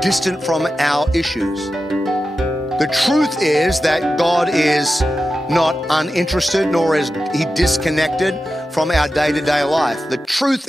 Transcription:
Already playing: C3 E4 G4 A4
0.09 G5, calabash click
0.27 C4
0.42 C4
0.59 A4 E5
0.75 calabash click
0.92 C4
1.07 calabash thump
1.25 B4, calabash click
1.40 G2
1.58 A4
1.72 B4 D5
1.90 G2, calabash click
2.05 A4 F#5
2.24 G5
2.38 C3, calabash thump
2.71 F#5, calabash click
2.89 C4 E5
3.03 C4 G5
3.21 A4 A5
3.36 G5, calabash click
3.54 C4 F#5
3.69 E5, calabash thump
3.86 F#4 D5
4.02 D3 F#5
4.20 E4 G5
4.35 F#4 F#5
4.52 D3 E5, calabash click
4.68 E4 F#5
4.86 A5
5.00 C3 G5, calabash thump
5.18 F#5, calabash click
5.30 G5 A5, calabash click
5.51 C4 A5
5.65 C4
5.83 A4
5.98 calabash click
6.16 C4
6.31 D5, calabash thump
6.48 B4, calabash click
6.54 E5
6.63 G2
6.76 D5
6.81 A4
6.97 B4 G5
7.14 G2, calabash click
7.20 F#5
7.30 A4
7.41 E5
7.62 C3 G5, calabash thump
7.80 calabash click
8.07 F#5
8.13 C4, calabash click
8.28 C4, calabash click
8.46 A4
8.51 E5
8.61 calabash click
8.78 C4, calabash click
8.94 calabash thump, calabash click
9.12 F#4
9.26 D3
9.44 E4, calabash click
9.60 F#4
9.77 D3
9.92 E4
10.10 calabash click

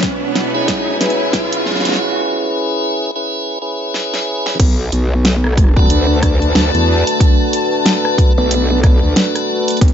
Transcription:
Already playing: B2 G#3 B3 E4 F#4 B4 C#5 E5, riser
0.03 kick, snare, closed hi-hat
0.33 G#5, snare, closed hi-hat
0.55 C#4 E4 G#4 B4
0.68 kick, snare, closed hi-hat
1.01 C#4 E4 G#4 B4, snare, closed hi-hat
1.10 closed hi-hat
1.33 kick, snare, closed hi-hat
1.53 closed hi-hat
1.66 snare
1.71 snare
1.76 snare
1.80 snare
1.85 snare, closed hi-hat
1.89 snare
1.92 snare
1.95 snare
3.16 C#4 E4 G#4 B4
3.62 C#4 E4 G#4 B4
3.94 snare
4.14 snare
4.46 snare
4.60 B1 A3 D4 F#4 B4, kick, closed hi-hat, crash
4.92 B1, closed hi-hat
5.25 snare, closed hi-hat
5.44 cross-stick
5.47 cross-stick
5.53 A5, cross-stick
5.57 kick, cross-stick, closed hi-hat
5.64 cross-stick
5.68 cross-stick
5.77 D4 F#4 A4 B4, kick
5.90 D2, closed hi-hat
6.22 D4 F#4 A4 B4, kick, cross-stick, closed hi-hat
6.42 closed hi-hat
6.55 D2, snare, closed hi-hat
6.74 E2, closed hi-hat
7.07 closed hi-hat
7.20 kick, closed hi-hat
7.53 closed hi-hat
7.86 snare, closed hi-hat
8.05 cross-stick
8.18 kick, closed hi-hat
8.38 B1 D4 F#4 A4 B4
8.51 closed hi-hat
8.83 D4 F#4 A4 B4, kick, cross-stick, closed hi-hat
9.03 D2
9.16 snare, closed hi-hat
9.35 cross-stick, closed hi-hat
9.68 closed hi-hat
9.70 closed hi-hat
9.77 closed hi-hat
9.81 B1 G#3 C#4 E4, kick, closed hi-hat
9.88 closed hi-hat

